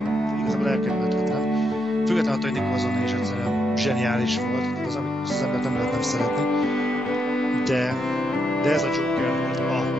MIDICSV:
0, 0, Header, 1, 5, 480
1, 0, Start_track
1, 0, Tempo, 840336
1, 32, Time_signature, 3, 2, 24, 8
1, 1472, Tempo, 906344
1, 3392, Tempo, 846262
1, 5540, End_track
2, 0, Start_track
2, 0, Title_t, "Cello"
2, 0, Program_c, 0, 42
2, 30, Note_on_c, 0, 57, 86
2, 234, Note_off_c, 0, 57, 0
2, 234, Note_on_c, 0, 57, 62
2, 278, Note_on_c, 0, 55, 74
2, 287, Note_off_c, 0, 57, 0
2, 469, Note_off_c, 0, 55, 0
2, 469, Note_on_c, 0, 55, 56
2, 512, Note_on_c, 0, 54, 74
2, 520, Note_off_c, 0, 55, 0
2, 745, Note_on_c, 0, 57, 76
2, 754, Note_off_c, 0, 54, 0
2, 980, Note_off_c, 0, 57, 0
2, 984, Note_on_c, 0, 57, 73
2, 1465, Note_on_c, 0, 59, 80
2, 1474, Note_off_c, 0, 57, 0
2, 1820, Note_on_c, 0, 55, 76
2, 1828, Note_off_c, 0, 59, 0
2, 1942, Note_on_c, 0, 57, 79
2, 1950, Note_off_c, 0, 55, 0
2, 2177, Note_off_c, 0, 57, 0
2, 2180, Note_on_c, 0, 57, 72
2, 2429, Note_on_c, 0, 59, 78
2, 2437, Note_off_c, 0, 57, 0
2, 2629, Note_off_c, 0, 59, 0
2, 2632, Note_on_c, 0, 64, 57
2, 2679, Note_on_c, 0, 62, 65
2, 2687, Note_off_c, 0, 64, 0
2, 2915, Note_on_c, 0, 59, 73
2, 2923, Note_off_c, 0, 62, 0
2, 3158, Note_on_c, 0, 60, 77
2, 3166, Note_off_c, 0, 59, 0
2, 3386, Note_on_c, 0, 62, 79
2, 3394, Note_off_c, 0, 60, 0
2, 3636, Note_on_c, 0, 59, 86
2, 3644, Note_off_c, 0, 62, 0
2, 3875, Note_off_c, 0, 59, 0
2, 3878, Note_on_c, 0, 59, 78
2, 4340, Note_off_c, 0, 59, 0
2, 4365, Note_on_c, 0, 60, 88
2, 4597, Note_on_c, 0, 62, 85
2, 4605, Note_off_c, 0, 60, 0
2, 4834, Note_on_c, 0, 64, 99
2, 4842, Note_off_c, 0, 62, 0
2, 5075, Note_on_c, 0, 60, 86
2, 5084, Note_off_c, 0, 64, 0
2, 5307, Note_off_c, 0, 60, 0
2, 5310, Note_on_c, 0, 60, 84
2, 5532, Note_off_c, 0, 60, 0
2, 5540, End_track
3, 0, Start_track
3, 0, Title_t, "Nylon-string guitar"
3, 0, Program_c, 1, 24
3, 0, Note_on_c, 1, 57, 61
3, 0, Note_on_c, 1, 59, 56
3, 0, Note_on_c, 1, 62, 59
3, 32, Note_on_c, 1, 38, 70
3, 79, Note_off_c, 1, 59, 0
3, 268, Note_off_c, 1, 57, 0
3, 268, Note_on_c, 1, 57, 58
3, 498, Note_off_c, 1, 57, 0
3, 505, Note_on_c, 1, 57, 58
3, 509, Note_off_c, 1, 62, 0
3, 509, Note_on_c, 1, 62, 61
3, 512, Note_on_c, 1, 66, 66
3, 742, Note_off_c, 1, 66, 0
3, 744, Note_on_c, 1, 66, 57
3, 972, Note_off_c, 1, 57, 0
3, 979, Note_on_c, 1, 57, 50
3, 1462, Note_off_c, 1, 38, 0
3, 1464, Note_on_c, 1, 43, 67
3, 1516, Note_off_c, 1, 57, 0
3, 1698, Note_on_c, 1, 59, 56
3, 1930, Note_off_c, 1, 59, 0
3, 1932, Note_on_c, 1, 59, 54
3, 1936, Note_off_c, 1, 62, 0
3, 1938, Note_on_c, 1, 62, 49
3, 1939, Note_off_c, 1, 66, 0
3, 1941, Note_on_c, 1, 66, 55
3, 2167, Note_off_c, 1, 66, 0
3, 2173, Note_on_c, 1, 66, 54
3, 2420, Note_off_c, 1, 59, 0
3, 2422, Note_on_c, 1, 59, 46
3, 2913, Note_on_c, 1, 55, 62
3, 2915, Note_off_c, 1, 43, 0
3, 2963, Note_off_c, 1, 66, 0
3, 3151, Note_off_c, 1, 59, 0
3, 3153, Note_on_c, 1, 59, 50
3, 3382, Note_off_c, 1, 59, 0
3, 3388, Note_on_c, 1, 59, 59
3, 3389, Note_off_c, 1, 62, 0
3, 3391, Note_on_c, 1, 62, 59
3, 3393, Note_on_c, 1, 67, 57
3, 3631, Note_off_c, 1, 67, 0
3, 3633, Note_on_c, 1, 67, 61
3, 3871, Note_off_c, 1, 59, 0
3, 3878, Note_on_c, 1, 59, 52
3, 4360, Note_on_c, 1, 48, 66
3, 4411, Note_off_c, 1, 59, 0
3, 4411, Note_off_c, 1, 62, 0
3, 4607, Note_off_c, 1, 55, 0
3, 4607, Note_on_c, 1, 55, 62
3, 4838, Note_off_c, 1, 55, 0
3, 4841, Note_on_c, 1, 55, 61
3, 4845, Note_off_c, 1, 67, 0
3, 4846, Note_on_c, 1, 60, 60
3, 4847, Note_on_c, 1, 64, 60
3, 5072, Note_off_c, 1, 64, 0
3, 5079, Note_on_c, 1, 64, 63
3, 5313, Note_off_c, 1, 55, 0
3, 5315, Note_on_c, 1, 55, 58
3, 5540, Note_off_c, 1, 48, 0
3, 5540, Note_off_c, 1, 55, 0
3, 5540, Note_off_c, 1, 60, 0
3, 5540, Note_off_c, 1, 64, 0
3, 5540, End_track
4, 0, Start_track
4, 0, Title_t, "Ambient pad"
4, 0, Program_c, 2, 92
4, 0, Note_on_c, 2, 57, 63
4, 25, Note_on_c, 2, 50, 76
4, 28, Note_on_c, 2, 66, 78
4, 1448, Note_off_c, 2, 57, 0
4, 1453, Note_off_c, 2, 50, 0
4, 1463, Note_on_c, 2, 55, 67
4, 1469, Note_on_c, 2, 50, 68
4, 2895, Note_off_c, 2, 66, 0
4, 2917, Note_on_c, 2, 62, 74
4, 4340, Note_off_c, 2, 50, 0
4, 4348, Note_off_c, 2, 62, 0
4, 4352, Note_on_c, 2, 64, 78
4, 4353, Note_on_c, 2, 48, 72
4, 5540, Note_off_c, 2, 48, 0
4, 5540, Note_off_c, 2, 55, 0
4, 5540, Note_off_c, 2, 64, 0
4, 5540, End_track
5, 0, Start_track
5, 0, Title_t, "Viola"
5, 0, Program_c, 3, 41
5, 2920, Note_on_c, 3, 50, 68
5, 4363, Note_on_c, 3, 52, 81
5, 4371, Note_off_c, 3, 50, 0
5, 5540, Note_off_c, 3, 52, 0
5, 5540, End_track
0, 0, End_of_file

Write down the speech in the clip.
igazából elkerülhetetlen. Függetlenül attól, hogy Nicholson is egyszerűen zseniális volt, tehát az, azt az embert nem lehet nem szeretni. De, de ez a Joker volt a,